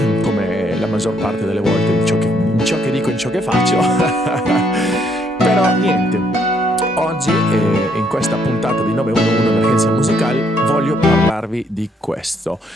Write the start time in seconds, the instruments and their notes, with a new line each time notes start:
Already playing: steel-string acoustic guitar A2 E3 A3 C#4 A4
0.24 steel-string acoustic guitar A3 C#4 A4
0.71 steel-string acoustic guitar E3 A3 C#4 A4
1.18 steel-string acoustic guitar A3 C#4 A4
1.64 steel-string acoustic guitar A2 E3 A3 C#4 A4
2.58 steel-string acoustic guitar E3 A3 C#4 A4
3.06 steel-string acoustic guitar A3 C#4 A4
3.52 steel-string acoustic guitar B2 F#3 B3 D4 F#4, mandolin B3
3.99 steel-string acoustic guitar B3 D4 F#4, mandolin B4
4.45 steel-string acoustic guitar F#3 B3 D4 F#4, mandolin D4
4.92 steel-string acoustic guitar B3 D4 F#4, mandolin B4
5.40 steel-string acoustic guitar B2 F#3 B3 D4 F#4, mandolin E5
5.64 mandolin F#5
5.88 mandolin B4
6.33 steel-string acoustic guitar F#3 B3 D4 F#4, mandolin F#5
6.82 mandolin B4
7.27 steel-string acoustic guitar A2 E3 A3 C#4 A4, mandolin A3
7.74 steel-string acoustic guitar A3 C#4 A4, mandolin C#5
8.20 steel-string acoustic guitar E3 A3 C#4 A4, mandolin E4
8.69 mandolin C#5
9.15 steel-string acoustic guitar A2 E3 A3 C#4 A4, mandolin E5
9.64 mandolin C#5
10.08 steel-string acoustic guitar E3 A3 C#4 A4, mandolin E5
10.57 mandolin C#5
11.00 steel-string acoustic guitar E2 B2 E3 G3 E4 G4, string section G3 E4 B4, mandolin G3
11.26 mandolin E4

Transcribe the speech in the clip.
come la maggior parte delle volte di ciò che, in ciò che dico, in ciò che faccio, però niente. Oggi, eh, in questa puntata di 911 Emergenza Musicale, voglio parlarvi di questo.